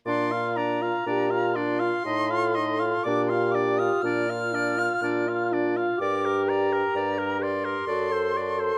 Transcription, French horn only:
X:1
M:3/4
L:1/8
Q:1/4=61
K:Bb
V:1 name="French horn"
z2 G F A A | G2 F4 | G3 z A A |]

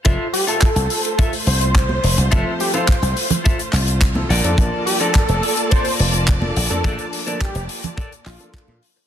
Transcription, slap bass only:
X:1
M:4/4
L:1/16
Q:1/4=106
K:F
V:1 name="Slap bass" clef=bass
F,,, z4 C,, z4 C,,4 F,,, C,, | F,,, z4 C,, z4 C,,4 B,,, F,, | B,,, z4 F,,, z4 F,,,4 B,,, F,, | B,,, z4 F,,, z4 B,,, z2 B,, z2 |]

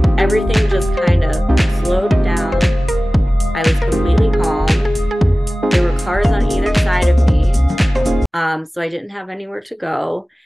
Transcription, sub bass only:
X:1
M:4/4
L:1/16
Q:"Swing 16ths" 1/4=116
K:Fm
V:1 name="Sub bass" clef=bass
z3 F,,, z2 E,,, z F,, z E,,, C,, z2 E,,, z | z3 F,,, z2 E,,,3 F,,, E,,, z3 F,,, C,, | z3 F,,, z2 E,,, z F,, z6 E,,,- | E,,,3 E,,, z2 D,,3 E,,, D,, z3 E,,, B,,, |]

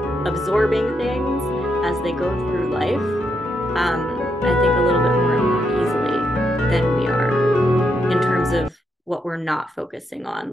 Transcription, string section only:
X:1
M:9/8
L:1/8
Q:3/8=83
K:Bdor
V:1 name="String section"
[D,CF]4 [C,B,E]4- [C,B,E] | [D,A,]8- [D,A,] | [D,A,B,]8- [D,A,B,] | [E,F,A,]8- [E,F,A,] |]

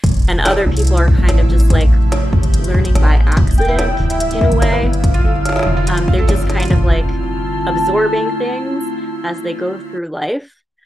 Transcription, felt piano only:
X:1
M:4/4
L:1/16
Q:1/4=144
K:Flyd
V:1 name="Felt piano"
z16 | z16 | z3 E A z2 E E E E z E B z2 | z F A z2 E F F F z f A F z2 F |
F2 z12 z2 | z16 |]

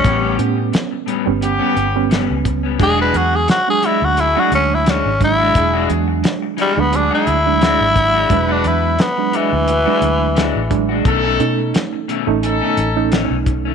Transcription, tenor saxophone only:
X:1
M:4/4
L:1/16
Q:"Swing 16ths" 1/4=87
K:Emix
V:1 name="Tenor saxophone"
C2 z12 z2 | G B F G F G E F E F C E C2 E2- | E2 z4 =G, B, D E6- E- | E D E2 B,2 E,8- E,2 |
z16 |]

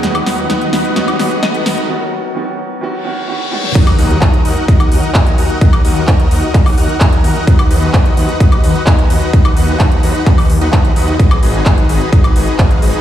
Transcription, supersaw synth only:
X:1
M:4/4
L:1/16
Q:1/4=129
K:Ebm
V:1 name="Supersaw synth"
[^D^F=B^d^f]2 [DFBdf]2 [DFBdf]2 [DFBdf]2 [DFBdf]2 [DFBdf]2 [DFBdf]2 [DFBdf]2 | z16 | [EGBeg]2 [EGBeg]2 [EGBeb]2 [EGBeg]2 [EGBeg]2 [EGBeg]2 [GB]2 [EGBeg]2 | [Ee]2 [EGBeg]2 [EGBb]2 [EGBeg]2 [Ee]2 [EGBeg]2 [EGBea]2 [EGBeg]2 |
[^D^F=B]2 [DFB^d^f]2 [DFBdf]2 [DFBdf]2 [DFBdf]2 [DFBdf]2 [DFBda]2 [DFBdf]2 | [^D^F=B^d^f]2 [DFBdf]2 [DFBdf]2 [DFBdf]2 [DFBdf]2 z [DFBdf] [DFBdf]2 [DFBdf]2 | [EGAce]2 [EGAce]2 [EGAcg]2 [EGAce]2 [EAe]2 [EGAce]2 [EGAcf]2 [EGAce]2 |]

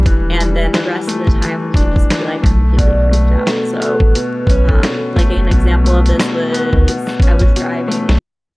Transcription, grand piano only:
X:1
M:4/4
L:1/8
Q:"Swing 16ths" 1/4=88
K:Bphr
V:1 name="Grand piano" clef=bass
[E,G,D] G, E, A, E, D E, A, | B,, A, B,, B, B,, ^C B,, A, | B,, A, B,, B, B,, ^C B,, A, |]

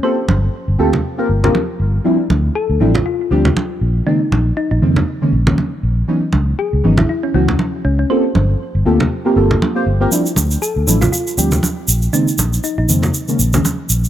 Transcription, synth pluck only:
X:1
M:4/4
L:1/16
Q:"Swing 16ths" 1/4=119
K:Bblyd
V:1 name="Synth pluck"
c3 z12 z | z4 A3 F F z6 z | _E z3 E E z8 z2 | z4 ^G3 E E ^C C z3 C C |
c3 z12 z | z4 A3 F F z6 z | _E z3 E E z8 z2 |]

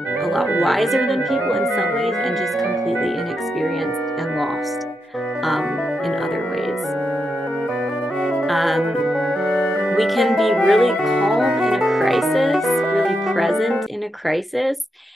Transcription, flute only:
X:1
M:3/4
L:1/16
Q:1/4=144
K:Bm
V:1 name="Flute"
d12 | ^e12 | f8 f4 | f4 f6 z2 |
B2 d d f2 e d c2 B A | ^A2 B2 c6 A2 | B2 d d f2 e d c2 B A | B2 c2 d8 |
[K:Em] c2 e e g2 f e f3 e | ^d2 f f a2 g f d3 f | B2 e e g2 f e d2 c2 |]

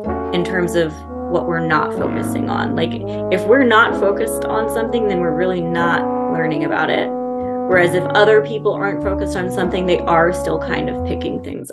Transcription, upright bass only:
X:1
M:4/4
L:1/8
Q:"Swing" 1/4=62
K:C#phr
V:1 name="Upright bass" clef=bass
^D,,3 =G,,, ^G,,,4 | C,,4 G,,,3 =G,,, | G,,,2- (3G,,, D,, B,,, C,,2- (3C,, E,, ^E,, |]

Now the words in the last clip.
in terms of what we're not focusing on. Like if we're not focused on something, then we're really not learning about it. Whereas if other people aren't focused on something, they are still kind of picking things